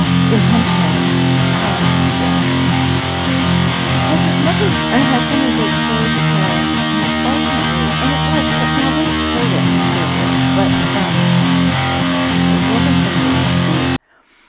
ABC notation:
X:1
M:4/4
L:1/16
Q:1/4=103
K:Eblyd
V:1 name="Distorted electric guitar" clef=bass
[F,,C,F,]2 [F,,C,F,] [C,F,] [F,,C,F,]2 [F,,C,F,] [C,F,]2 [C,F,] [F,,C,F,] [C,F,] [F,,C,F,]2 [F,,C,F,]2 | [F,,C,F,]2 [F,,C,F,] [C,F,] [F,,C,F,]2 [F,,C,F,] [C,F,]2 [C,F,] [F,,C,F,] [C,F,] [F,,C,F,]2 [F,,C,F,]2 | [E,B,E]2 [E,B,E] [B,E] [E,B,E]2 [E,B,E] [B,E]2 [B,E] [E,B,E] [B,E] [E,B,E]2 [E,B,E]2 | [E,B,E]2 [E,B,E] [B,E] [E,B,E]2 [E,B,E] [B,E]2 [B,E] [E,B,E] [B,E] [E,B,E]2 [E,B,E]2 |
[F,,C,F,]2 [F,,C,F,] [C,F,] [F,,C,F,]2 [F,,C,F,] [C,F,]2 [C,F,] [F,,C,F,] [C,F,] [F,,C,F,]2 [F,,C,F,]2 | [F,,C,F,]2 [F,,C,F,] [C,F,] [F,,C,F,]2 [F,,C,F,] [C,F,]2 [C,F,] [F,,C,F,] [C,F,] [F,,C,F,]2 [F,,C,F,]2 |]